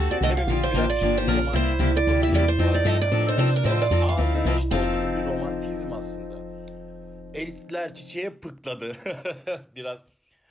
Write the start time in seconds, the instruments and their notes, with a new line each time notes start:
Already playing: steel-string acoustic guitar F#4
0.10 fm bass D2, steel-string acoustic guitar C4 F#4 A4 D5
0.21 fm bass C2, steel-string acoustic guitar D3 A3 C4 F#4 A4 D#5
0.37 steel-string acoustic guitar F5
0.47 fm bass A#1, steel-string acoustic guitar D3 F3 A#3 D4 F4 G4
0.63 steel-string acoustic guitar C5
0.74 fm bass A1, steel-string acoustic guitar D3 F3 A#3 D4 G4
0.90 steel-string acoustic guitar D5
1.01 fm bass G1, steel-string acoustic guitar D3 F3 A#3 D4 G4
1.16 steel-string acoustic guitar A#3 D4 G4 C5
1.27 fm bass A#1, steel-string acoustic guitar D3 F3 A#3 D4 G4 A#4
1.53 fm bass C2, steel-string acoustic guitar C3 G3 A#3 E4 G4 C5
1.79 fm bass C#2, steel-string acoustic guitar C3 G3 A#3 E4 G4
1.97 steel-string acoustic guitar D5
2.07 fm bass D2, steel-string acoustic guitar C3 G3 A#3 E4 G4
2.22 steel-string acoustic guitar A#3 E4 G4 E5
2.33 fm bass E2, steel-string acoustic guitar C3 G3 A#3 E4 G4 D5
2.48 steel-string acoustic guitar C5
2.59 fm bass F2, steel-string acoustic guitar F3 C4 D#4 A4
2.74 steel-string acoustic guitar D5
2.85 fm bass G2, steel-string acoustic guitar F3 C4 D#4 A4 D#5
3.01 steel-string acoustic guitar D5
3.11 fm bass A2, steel-string acoustic guitar F3 C4 D4 D#4 A4
3.27 steel-string acoustic guitar C4 D#4 A4 C5
3.37 fm bass C3, steel-string acoustic guitar F3 C4 D#4 A4 C5
3.56 steel-string acoustic guitar A#4
3.63 fm bass A2, steel-string acoustic guitar F3 C4 D#4 F4 A4 C5
3.82 steel-string acoustic guitar D5
3.91 fm bass F2, steel-string acoustic guitar F3 C4 D#4 A4
4.09 steel-string acoustic guitar F5
4.17 fm bass D2, steel-string acoustic guitar F3 C4 D#4 E4 A4
4.34 steel-string acoustic guitar C4 D#4 A4
4.45 fm bass C2, steel-string acoustic guitar F3 C4 D#4 A4
4.71 fm bass F1, steel-string acoustic guitar F3 C4 D#4 A4 F5